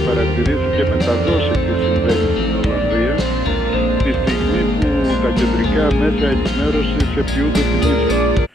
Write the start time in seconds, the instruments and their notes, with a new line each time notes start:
Already playing: analog synth bass D#2, ambient pad D#3 D4 F4 G4, clean electric guitar D#3 D4 F4 G4, soft synth lead G4
0.05 floor tom
0.18 analog synth bass D#2, clean electric guitar G4
0.45 clean electric guitar F2, analog synth bass F2, ambient pad F3 C4 D#4 A4, soft synth lead C5, kick, floor tom
0.73 analog synth bass F2, clean electric guitar D#4
0.87 floor tom
1.00 analog synth bass F2, clean electric guitar C4, soft synth lead D5, snare
1.27 analog synth bass F2, clean electric guitar F4, floor tom
1.55 analog synth bass F2, clean electric guitar A3, soft synth lead C5, kick
1.82 analog synth bass F2, clean electric guitar C4
1.96 floor tom
2.09 analog synth bass F2, clean electric guitar F4, soft synth lead A4, snare
2.23 floor tom
2.36 analog synth bass A1, clean electric guitar C4
2.63 analog synth bass A#1, clean electric guitar A#2, ambient pad G#3 A#3 D4, soft synth lead D5, kick, floor tom
2.91 analog synth bass A#1, clean electric guitar D4
3.18 analog synth bass A#1, clean electric guitar C4, soft synth lead C5, snare
3.45 analog synth bass A#1, clean electric guitar F4, soft synth lead A#4, floor tom
3.72 analog synth bass A#1, clean electric guitar G#3, soft synth lead C5
4.00 analog synth bass A#1, clean electric guitar C4, kick
4.14 floor tom
4.27 analog synth bass A#1, clean electric guitar F4, soft synth lead G#4, snare
4.41 floor tom
4.54 analog synth bass G#1, clean electric guitar C4
4.82 analog synth bass A#1, clean electric guitar A#2, soft synth lead C5, kick, floor tom
5.09 analog synth bass A#1, clean electric guitar D4
5.36 analog synth bass A#1, clean electric guitar C4, soft synth lead A#4, snare
5.64 analog synth bass A#1, clean electric guitar F4, soft synth lead G#4, floor tom
5.91 analog synth bass A#1, clean electric guitar G#3, kick
6.18 analog synth bass A#1, clean electric guitar C4
6.32 floor tom
6.45 analog synth bass A#1, clean electric guitar F4, snare
6.59 floor tom
6.73 analog synth bass G#1, clean electric guitar C4
7.00 analog synth bass A#1, clean electric guitar A#2, ambient pad A#3 F4 G#4 D5, kick, floor tom, tambourine
7.27 analog synth bass A#1, clean electric guitar G#3, tambourine
7.55 analog synth bass A#1, clean electric guitar D4, snare, tambourine
7.82 analog synth bass D2, clean electric guitar G#4, soft synth lead A#4, floor tom, tambourine
8.09 analog synth bass A#1, clean electric guitar F3, soft synth lead D5, tambourine
8.36 analog synth bass A#1, clean electric guitar D4, soft synth lead A#4, kick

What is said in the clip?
παρατηρήσει και μεταδώσει τι συμβαίνει στην Ολλανδία τη στιγμή που τα κεντρικά μέσα ενημέρωσης επιούνται την ίσαν.